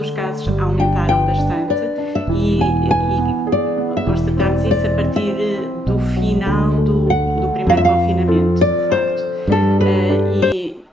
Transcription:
Already playing: D3 A3 A4
0.17 A3
0.46 G1 G3
0.78 D4 G5
1.08 B4 G5
1.38 D4
1.68 B4 D5
1.98 D4
2.15 E5
2.27 E1 E3
2.58 B3 G#5
2.88 B4 G#5
3.18 B3
3.47 G#4
3.52 D5
3.78 B3
3.97 E5
4.07 E1 E3
4.37 C4 D5
4.66 C5
4.71 D5
4.97 C4
5.16 E5
5.27 C5
5.57 C4
5.86 B1 B2
6.16 F#3
6.46 D2 D3
6.78 A3
7.07 A4 F#5
7.37 A3
7.67 F2 F3 F5
7.77 E5
7.85 F5
8.28 C4 F4 A4
8.61 D5
8.92 C5
9.47 G2 G3
9.52 A4
9.80 B4
10.09 D4 G4 A4
10.42 C5

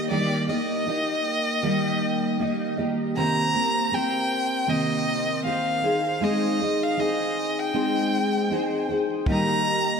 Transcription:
Already playing: G4
0.10 D#3 G3 A#3 D#4 G4 D5
0.48 A#3 D#4 G4 D#5
0.86 A#3 D#4 G4 D#5
1.62 D#3 G3 A#3 D#4 G4 D#5
2.39 A#3 D#4 G4 D#5
2.77 A#3 D#4 G4 D#5
3.16 C3 D#3 A#3 C4 G4 C5 A#5
3.53 A#3 C4 G4 C5
3.91 A#3 C4 G4 C5 G5
4.67 C3 D#3 A#3 C4 G4 C5 D#5
5.44 A#3 C4 G4 C5 F5
5.82 D#4 G#4 C5
6.20 G#3 C4 D#4 G#4 C5 D#5
6.59 D#4 G#4 C5
6.83 F5
6.97 C4 D#4 G#4 C5 D#5
7.59 G5
7.74 G#3 C4 D#4 G#4 C5
8.50 C4 D#4 G#4 C5
8.88 D#4 G#4 C5
9.26 D#3 G3 A#3 D#4 G4 D#5, kick
9.31 A#5

